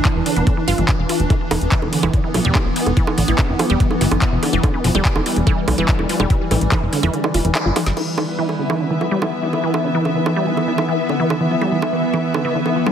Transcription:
Already playing: E3 D4
0.05 E3, kick, clap, closed hi-hat
0.16 E1
0.26 D3, open hi-hat
0.36 E1 B3, closed hi-hat
0.47 D3, kick, closed hi-hat
0.57 E3
0.68 G1 F4, open hi-hat
0.78 G1 E3, closed hi-hat
0.89 E3, kick, clap, closed hi-hat
0.99 E1
1.09 F4, open hi-hat
1.20 E1, closed hi-hat
1.30 E3 B3, kick, closed hi-hat, high bongo
1.51 E1 E3, open hi-hat, high bongo
1.61 E1, closed hi-hat
1.72 E3, kick, clap, closed hi-hat
1.82 E1, high bongo
1.93 D3, open hi-hat
2.03 E1 E3, closed hi-hat, high bongo
2.14 D3, kick, closed hi-hat
2.24 E3
2.34 B1 F3, open hi-hat, high bongo
2.45 E1 G3, closed hi-hat
2.55 E3, kick, clap, closed hi-hat, high bongo
2.66 E1
2.76 E3, open hi-hat
2.86 E1, closed hi-hat, high bongo
2.97 E3, kick, closed hi-hat
3.07 high bongo
3.18 A1 D3, open hi-hat
3.28 A1 E3, closed hi-hat
3.39 D3, kick, clap, closed hi-hat, high bongo
3.49 E1 E3
3.59 F3, open hi-hat, high bongo
3.70 E1 G3, closed hi-hat
3.80 E3, kick, closed hi-hat
3.91 high bongo
4.01 G1 E3, open hi-hat
4.11 G1, closed hi-hat, high bongo
4.22 E3, kick, clap, closed hi-hat
4.32 E1
4.43 D3, open hi-hat, high bongo
4.53 E1 E3, closed hi-hat
4.63 D3 G3, kick, closed hi-hat, high bongo
4.74 E3
4.84 E1 F3, open hi-hat
4.95 E1 G3, closed hi-hat, high bongo
5.05 E3, kick, clap, closed hi-hat
5.16 E1, high bongo
5.26 E3, open hi-hat
5.36 E1, closed hi-hat
5.47 E3, kick, closed hi-hat, high bongo
5.68 B1 D3, open hi-hat, high bongo
5.78 E1 E3, closed hi-hat
5.88 D3, kick, clap, closed hi-hat
5.99 E1 E3, high bongo
6.09 F3, open hi-hat
6.20 E1 G3, closed hi-hat, high bongo
6.30 E3, kick, closed hi-hat
6.51 A1 E3, open hi-hat, high bongo
6.61 A1, closed hi-hat
6.72 E3, kick, clap, closed hi-hat, high bongo
6.82 E1
6.93 D3, open hi-hat
7.03 E1 E3, closed hi-hat, high bongo
7.14 D3, closed hi-hat
7.24 E3, high bongo
7.34 E1 F4, open hi-hat
7.45 E1 E3, closed hi-hat
7.55 E4, clap, closed hi-hat, high bongo
7.66 G1 F4
7.76 F3, snare, open hi-hat, high bongo
7.86 G1, snare, closed hi-hat
7.97 E3 B3 E4, crash, high bongo
8.18 E3 B4, high bongo
8.39 E3
8.49 high bongo
8.59 D3
8.63 E5
8.70 E3, high bongo
8.80 D3
8.91 E3
9.01 F3, high bongo
9.11 G3
9.22 E3, high bongo
9.43 E3
9.53 high bongo
9.64 E3
9.74 high bongo
9.84 D3
9.95 E3
10.05 D3, high bongo
10.16 E3
10.26 F3, high bongo
10.36 G3
10.47 E3
10.57 high bongo
10.68 E3
10.78 high bongo
10.89 E3
11.09 D3, high bongo
11.20 E3
11.30 D3, high bongo
11.41 E3
11.51 F3
11.61 G3, high bongo
11.72 E3
11.82 high bongo
11.93 E3
12.14 E3, high bongo
12.34 D3, high bongo
12.45 E3
12.55 D3
12.66 E3, high bongo
12.76 F3
12.86 G3, high bongo

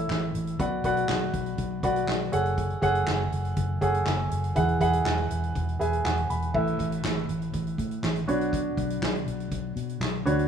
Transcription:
Already playing: A2 E4 A4 C#5 E5
0.10 A1, snare, clap
0.34 A1, closed hi-hat
0.47 closed hi-hat
0.59 B1 B2 F#4 B4 D5 F#5, kick, closed hi-hat
0.84 B1 F#4 B4 D5 F#5, kick, closed hi-hat
0.97 closed hi-hat
1.09 B1, snare, clap
1.34 B1, kick, closed hi-hat
1.46 closed hi-hat
1.58 B1, kick, closed hi-hat
1.83 B1 F#4 B4 D5 F#5, kick, closed hi-hat
1.96 closed hi-hat
2.08 B1, snare, clap
2.32 F#1 G#4 A4 C#5 F#5, closed hi-hat
2.45 closed hi-hat
2.58 kick, closed hi-hat
2.70 closed hi-hat
2.82 F#1 G#4 A4 C#5 F#5, kick, closed hi-hat
2.95 closed hi-hat
3.07 F#1, snare, clap
3.32 F#1, closed hi-hat
3.45 closed hi-hat
3.57 F#1, kick, closed hi-hat
3.81 F#1 G#4 A4 C#5 F#5, kick, closed hi-hat
3.94 closed hi-hat
4.06 F#1, snare, clap
4.31 F#1, closed hi-hat
4.44 closed hi-hat
4.56 E1 E3 G#4 B4 E5 F#5, kick, closed hi-hat
4.69 closed hi-hat
4.80 E1 G#4 B4 E5 F#5, kick, closed hi-hat
4.93 closed hi-hat
5.05 E1, snare, clap
5.30 E1, closed hi-hat
5.44 closed hi-hat
5.55 E1, kick, closed hi-hat
5.69 closed hi-hat
5.79 E1 G#4 B4 E5 G#5, closed hi-hat
5.93 closed hi-hat
6.05 E1 F#5, snare, clap
6.17 closed hi-hat
6.30 E1 B5, closed hi-hat
6.42 closed hi-hat
6.54 A1 A2 E4 A4 B4 E5, kick, crash
6.67 closed hi-hat
6.79 A1, kick, closed hi-hat
6.92 closed hi-hat
7.04 A1, snare, clap
7.29 A1, closed hi-hat
7.42 closed hi-hat
7.53 A1, kick, closed hi-hat
7.67 closed hi-hat
7.78 A2, kick, closed hi-hat
7.91 closed hi-hat
8.03 A1, snare, clap
8.16 closed hi-hat
8.27 B1 B2 D4 F#4 B4 C#5, closed hi-hat
8.41 closed hi-hat
8.53 kick, closed hi-hat
8.77 B1, kick, closed hi-hat
8.90 closed hi-hat
9.02 B1, snare, clap
9.15 closed hi-hat
9.27 B1, closed hi-hat
9.40 closed hi-hat
9.51 B1, kick, closed hi-hat
9.76 B2, closed hi-hat
9.89 closed hi-hat
10.00 B1, snare, clap
10.25 D2 D4 F#4 B4 C#5, closed hi-hat
10.39 closed hi-hat

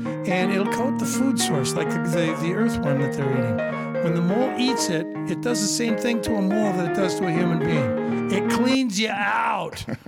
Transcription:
0.05 D#3 C5
0.31 F#4
0.40 A#3
0.45 G4
0.67 A#4
0.78 A#2
1.03 C#4
1.14 A#3
1.40 F#4
1.49 D#3
1.54 G4
1.76 G#4
1.86 A#3
1.90 A#4
2.13 C5
2.23 D#3
2.28 C#5
2.48 A#4
2.60 A#3
2.86 C5
2.97 D#3 A#4
3.21 G#4
3.32 A#3 C5
3.58 D#5
3.69 D#3 C#5
3.95 C5
4.05 F3 A#4
4.29 G3 G#4
4.40 G#3 D#4
4.46 F#4
4.68 A#4
4.78 D#4
5.15 D#3
5.51 D#4
5.88 G#3 C5
6.14 C5
6.26 D#4
6.50 F4
6.62 D#3 F#4
6.87 F4
6.99 D#4 G#4
7.23 F#4
7.35 D#3 A#3 C#4 F4 G4
7.61 G#4
7.71 A#3
7.76 C5
7.97 G#4
8.07 A#2
8.12 G4
8.34 G#4
8.45 A#3 A#4
8.70 C5

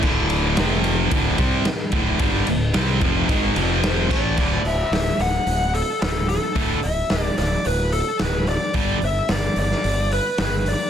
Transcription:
0.02 D1 D2 A2 D3, kick, crash
0.30 ride
0.57 F1 F2 C3 F3, snare, ride
0.84 ride
1.11 D1 D2 A2 D3, kick, ride
1.38 C2 C3 G3 C4, kick, ride
1.65 muted distorted electric guitar stroke, muted fingered electric bass stroke, snare, ride
1.92 D1 D2 A2 D3, kick, ride
2.19 G1 G2 D3 G3, kick, ride
2.34 snare
2.47 D1 D2 A2, ride
2.74 C2 C3 G3 C4, snare, ride
3.01 F1 F2 C3 F3, kick, ride
3.29 G#1 G#2 D#3 G#3, kick, ride
3.56 F1 F2 C3 F3, ride
3.83 C5, snare, ride
4.11 A1 A2 E3 A3 D5, kick, crash
4.37 D1 D2 A2 D3, kick, crash
4.65 D1 E5, open hi-hat
4.91 D1, snare, open hi-hat
5.20 D1 F#5, open hi-hat
5.46 D1, open hi-hat
5.74 A4, open hi-hat
6.02 D1 A4, snare, open hi-hat
6.29 A4, open hi-hat
6.55 D1 D2 A2 D3, kick, open hi-hat
6.83 D1 E5, open hi-hat
7.10 D1, snare, open hi-hat
7.38 D1 D5, snare, open hi-hat
7.65 D1 B4, open hi-hat
7.92 A4, open hi-hat
8.19 D1 B4, snare, open hi-hat
8.47 D5, open hi-hat
8.74 G1 G2 D3 G3, kick, open hi-hat
9.02 G1 E5, open hi-hat
9.29 G1 D5, snare, open hi-hat
9.56 G1 D5, open hi-hat
9.71 snare
9.84 G1, open hi-hat
10.12 B4, open hi-hat
10.38 G1 B4, snare, open hi-hat
10.66 D5, open hi-hat

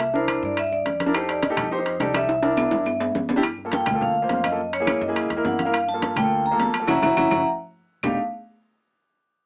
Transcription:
Already playing: C2 E5
0.00 high timbale
0.14 D4 E4 A#4 C5, high conga
0.28 high conga, high timbale, claves
0.43 G2 D5, high conga
0.57 E5, high conga, high timbale, claves
0.72 D5, high conga
0.85 F2, high conga, high timbale
1.00 high conga, high timbale
1.06 D4 E4 A#4
1.14 D#4 G4 A4 C5, high conga, high timbale, claves
1.29 D5, high conga, high timbale
1.43 D#5, high conga, high timbale
1.50 D#4 G4 A4
1.57 F2, high conga, low conga, high timbale, claves
1.71 D#4 G4 C5, high conga
1.78 D#4 G4 C5
1.86 high conga, high timbale
2.00 C2 D#4 G4 A4 D5, high conga, high timbale
2.14 D#4 G4 A4 E5, high conga, high timbale, claves
2.29 high conga, high timbale
2.43 D4 E4 A#4, high conga, high timbale
2.57 high conga, low timbale, claves
2.71 G2, high conga, high timbale
2.86 high conga, low timbale, claves
3.00 high conga, low timbale
3.15 G2, high conga, low timbale
3.29 high conga, low timbale
3.36 D4 E4 G4
3.43 high conga, high timbale, claves
3.58 high conga
3.65 A#3 F4 A4
3.72 G5, high conga, high timbale, low timbale
3.86 D2, high conga, low conga, high timbale, claves
3.94 A#3 F4 A4
4.01 F5, high conga, low conga
4.15 high conga
4.22 A#3 F4 C5
4.29 F#2, high conga, high timbale, low timbale
4.44 D#5, high conga, high timbale, claves
4.51 A#3 F4 A4
4.58 high conga
4.73 C#5, high conga, high timbale
4.80 A#3 E4 G#4
4.87 high conga, high timbale, low timbale, claves
5.01 F#2 D#5, high conga
5.08 A#3 E4 G#4
5.16 high conga, high timbale, claves
5.30 E2, high conga, high timbale
5.37 A#3 E4 A#4
5.44 G2 F#5, high conga, low timbale
5.59 F5, high conga, high timbale
5.65 A#3 E4 A#4
5.73 high conga, high timbale, claves
5.88 A5, high conga
5.94 A#3 F4 A4
6.02 high conga, high timbale, low timbale
6.16 D2 G5, high conga, low conga, high timbale, claves
6.23 A#3 F4 A4
6.31 high conga
6.46 A#5, high conga
6.51 A#3 F4 A4
6.59 F#2 A5, high conga, high timbale, low timbale
6.74 high timbale, claves
6.80 A#3 F4 A4
6.87 F#1 C#4 E4 F#4 E5 F#5 A#5, high conga, high timbale, claves
7.02 F#1 C#4 E4 F#4 E5 F#5 A#5, high conga, high timbale, claves
7.17 F#1 C#4 E4 F#4 E5 F#5 A#5, high conga, high timbale, claves
7.31 F#1 C#4 E4 F#4 E5 F#5 A#5, high conga, high timbale, claves
8.03 F1 A3 D4 D#4 G4 F5, low conga, low timbale, claves

